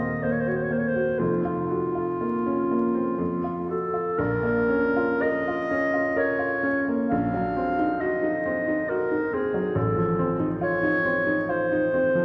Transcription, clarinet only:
0.00 0.24 D#5 medium
0.23 0.33 C5 medium
0.32 0.42 C#5 medium
0.40 0.49 C5 medium
0.48 0.57 C#5 medium
0.56 0.65 C5 medium
0.63 0.74 C#5 medium
0.73 0.80 C5 medium
0.79 0.90 C#5 medium
0.88 1.20 C5 medium
1.19 3.69 F4 medium
3.70 4.20 A4 medium
4.18 5.23 A#4 loud
5.22 6.19 D#5 loud
6.18 6.93 C#5 medium
7.10 8.02 F5 loud
8.01 8.91 D#5 medium
8.90 9.35 A#4 loud
9.34 9.78 G#4 medium
9.77 10.37 A4 medium
10.63 11.51 C#5 loud
11.50 12.24 C5 medium

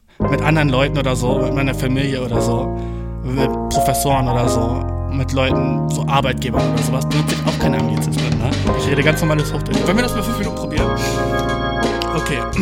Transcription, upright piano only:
0.20 1.24 G#2 soft
0.20 1.01 G#3 medium
0.20 1.02 D#4 soft
0.20 1.02 G4 soft
0.24 1.03 C5 medium
1.26 2.07 G#3 soft
1.26 2.08 D#4 soft
1.26 2.08 G4 soft
1.26 1.35 D5 soft
1.37 2.12 D#5 medium
2.33 3.36 A#2 soft
2.33 3.13 A#3 medium
2.33 3.14 F4 soft
2.33 3.15 G#4 soft
2.33 3.15 C#5 medium
3.37 4.18 A#3 soft
3.37 4.19 F4 soft
3.37 4.20 G#4 soft
3.37 4.20 A#4 medium
3.74 4.09 C#5 soft
3.74 4.08 F5 medium
4.10 4.27 F5 soft
4.10 4.43 G#5 soft
4.28 4.61 G5 soft
4.28 4.61 A#5 soft
4.43 5.24 C4 medium
4.43 5.25 F4 soft
4.43 5.26 G#4 medium
4.43 5.26 D#5 medium
5.48 6.30 C#4 soft
5.48 6.52 D#4 soft
5.48 6.30 F4 soft
5.48 6.31 G#4 soft
5.52 6.32 D#5 medium
6.54 7.58 D#3 soft
6.54 7.35 C4 medium
6.54 7.36 D#4 soft
6.54 7.36 G#4 medium
6.54 7.37 D#5 medium
7.59 8.63 D#3 soft
7.59 8.41 A#3 soft
7.59 8.41 D#4 soft
7.59 8.42 G4 soft
7.59 8.42 C#5 medium
8.65 9.69 G#2 soft
8.65 9.46 G#3 medium
8.65 9.47 D#4 medium
8.65 9.47 G4 medium
8.65 9.48 C5 medium
9.71 10.51 G#3 soft
9.71 10.52 D#4 soft
9.71 10.53 G4 soft
9.75 9.80 A4 soft
9.81 10.57 A#4 medium
10.76 11.79 A#2 soft
10.76 11.57 A#3 medium
10.76 11.57 F4 soft
10.76 11.58 G#4 soft
10.76 11.59 C#5 medium
11.81 12.61 A#3 medium
11.81 12.61 F4 soft
11.81 12.61 G#4 medium
11.81 12.61 C5 medium

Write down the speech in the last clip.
mit anderen Leuten oder so, mit meiner Familie oder so, mit Professoren oder so, mit Leuten, so Arbeitgebern oder sowas, benutze ich auch keine Anglizismen, ne? Ich rede ganz normales Hochdeutsch. Wollen wir das mal fünf Minuten probieren? Okay,